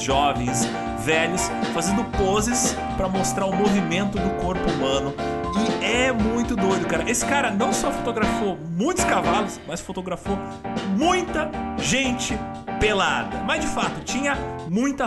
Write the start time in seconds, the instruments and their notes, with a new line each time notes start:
0.10 fingered electric bass G1, grand piano A#3 D4 F4 G4, kick, closed hi-hat, tambourine
0.35 kick, closed hi-hat
0.47 fingered electric bass A#1, grand piano A#3 D4 F4 G4
0.60 fingered electric bass A#1, clean electric guitar A#3 F4 G4 D5, snare, closed hi-hat, tambourine
0.74 grand piano A#3 D4 F4 G4
0.86 fingered electric bass G1, kick, closed hi-hat
1.11 fingered electric bass G1, grand piano A#3 D4 F4 G4, closed hi-hat, tambourine
1.37 fingered electric bass A1, horn section G3 F4 A#4, kick, closed hi-hat
1.49 grand piano A#3 D4 F4 G4
1.61 horn section G3 F4 A#4, clean electric guitar A#3 F4 G4 D5, snare, closed hi-hat, tambourine
1.74 grand piano A#3 D4 F4 G4
1.87 fingered electric bass A#1, horn section G3 F4 A#4, kick, open hi-hat
2.01 fingered electric bass G1
2.13 fingered electric bass C2, grand piano A#3 C4 D#4 G4, kick, closed hi-hat, tambourine
2.38 kick, closed hi-hat
2.51 fingered electric bass D#2, grand piano A#3 C4 D#4 G4, snare
2.63 fingered electric bass D#2, clean electric guitar C4 G4 A#4 D#5, snare, closed hi-hat, tambourine
2.76 grand piano A#3 C4 D#4 G4
2.89 fingered electric bass C2, kick, closed hi-hat
3.03 snare
3.14 fingered electric bass C2, grand piano A#3 C4 D#4 G4, closed hi-hat, tambourine
3.40 fingered electric bass D2, closed hi-hat
3.52 grand piano A#3 C4 D#4 G4
3.65 clean electric guitar C4 G4 A#4 D#5, snare, closed hi-hat, tambourine
3.77 grand piano A#3 C4 D#4 G4
3.90 fingered electric bass C2, open hi-hat
4.16 fingered electric bass D2, grand piano A3 C4 D4 F4, kick, closed hi-hat, tambourine
4.41 kick, closed hi-hat
4.54 fingered electric bass F2, grand piano A3 C4 D4 G4, snare
4.66 fingered electric bass F2, clean electric guitar C4 F4 A4 D5, snare, closed hi-hat, tambourine
4.79 grand piano A3 C4 D4 F4
4.92 fingered electric bass D2, kick, closed hi-hat
5.06 snare
5.18 fingered electric bass D2, grand piano A3 C4 D4 F4, closed hi-hat, tambourine
5.44 fingered electric bass F2, grand piano C6, kick, closed hi-hat
5.55 grand piano A3 C4 D4 F4
5.67 clean electric guitar C4 F4 A4 D5, grand piano A5, snare, closed hi-hat, tambourine
5.81 grand piano A3 C4 D4 F4
5.93 fingered electric bass F1, kick, open hi-hat
6.03 grand piano F5
6.19 fingered electric bass G1, grand piano G3 A#3 D4 F4, kick, closed hi-hat, tambourine
6.44 kick, closed hi-hat
6.57 fingered electric bass A#1, grand piano G3 A#3 D4 F4, snare
6.70 fingered electric bass A#1, clean electric guitar A#3 F4 G4 D5, snare, closed hi-hat, tambourine
6.83 grand piano G3 A#3 D4 F4
6.95 fingered electric bass G1, kick, closed hi-hat
7.08 snare
7.20 fingered electric bass G1, grand piano G3 A#3 D4 F4, closed hi-hat, tambourine
7.46 fingered electric bass A1, closed hi-hat
7.59 grand piano G3 A#3 D4 G4
7.70 clean electric guitar A#3 F4 G4 D5, snare, closed hi-hat, tambourine
7.84 grand piano G3 A#3 D4 F4
7.96 fingered electric bass A#1, closed hi-hat
8.22 fingered electric bass G1, grand piano G3 A#3 D4 F4, horn section G3 F4 A#4, clean electric guitar A#3 F4 G4 D5, kick, snare, crash
8.98 fingered electric bass G1, grand piano G3 A#3 D4 F4, horn section G3 F4 A#4, clean electric guitar A#3 F4 G4 D5, kick, snare
9.23 fingered electric bass G1, grand piano G3 A#3 D4 F4, horn section G3 F4 A#4, clean electric guitar A#3 F4 G4 D5, kick, snare, crash
10.25 fingered electric bass G1, grand piano G3 A#3 D4 G4, kick, closed hi-hat
10.51 closed hi-hat
10.64 fingered electric bass A#1, grand piano G3 A#3 D4 G4
10.76 fingered electric bass G2, clean electric guitar D4 G4 A#4 D5, snare, closed hi-hat
11.02 fingered electric bass D2, grand piano G3 A#3 D4 G4, kick, closed hi-hat
11.15 snare
11.27 fingered electric bass D2, grand piano G3 A#3 D4 G4, kick, closed hi-hat
11.53 fingered electric bass D#2, grand piano G3 A#3 D4 G4, kick, closed hi-hat
11.78 clean electric guitar D4 G4 A#4 D5, snare, closed hi-hat
12.04 fingered electric bass F1, grand piano G3 A#3 D4 G4, kick, closed hi-hat
12.29 fingered electric bass G1, grand piano G3 A#3 D4 G4, kick, closed hi-hat
12.54 closed hi-hat
12.67 fingered electric bass A#1, grand piano G3 A#3 D4 G4
12.80 fingered electric bass A#1, clean electric guitar D4 G4 A#4 D5, snare, closed hi-hat
13.05 fingered electric bass G1, grand piano G3 A#3 D4 G4, closed hi-hat
13.20 snare
13.30 fingered electric bass G1, grand piano G3 A#3 D4 G4, kick, closed hi-hat
13.57 fingered electric bass A#1, grand piano G3 A#3 D4 G4, kick, closed hi-hat
13.82 fingered electric bass D2, clean electric guitar D4 G4 A#4 D5, snare, closed hi-hat
14.08 fingered electric bass G2, grand piano G3 A#3 D4 G4, closed hi-hat
14.34 fingered electric bass F1, grand piano A3 C4 F4 A4, kick, closed hi-hat
14.59 closed hi-hat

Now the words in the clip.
jovens, velhos, fazendo poses para mostrar o movimento do corpo humano. E é muito doido, cara. Esse cara não só fotografou muitos cavalos, mas fotografou muita gente pelada. Mas de fato, tinha muita